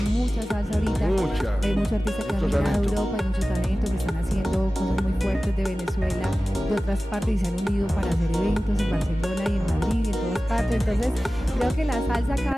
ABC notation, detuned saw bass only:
X:1
M:4/4
L:1/16
Q:"Swing 16ths" 1/4=134
K:G#m
V:1 name="Detuned saw bass" clef=bass
G,,,3 z2 G,,, D,, B,,, z3 G,,,4- G,,,- | G,,, z4 G,,, D,, B,,, z6 B,,,2- | B,,,4 z B,,, F,,, D,, z3 B,,,4- B,,, | z4 z D,, A,,, =G,,3 D,,, z4 z |
z4 z G,,, D,, B,,, z3 G,,,4- G,,,- | G,,, z4 G,,, D,, B,,, z6 B,,,2- | B,,,4 z B,,, F,,, D,, z3 B,,,4- B,,, |]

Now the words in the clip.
mucha salsa ahorita. Mucha. Hay mucho artista que ha mirado Europa, hay mucho talento que están haciendo cosas muy fuertes de Venezuela Venezuela, de otras partes y se han unido para hacer eventos en Barcelona y en Madrid y en todas partes. Entonces, creo que la salsa cada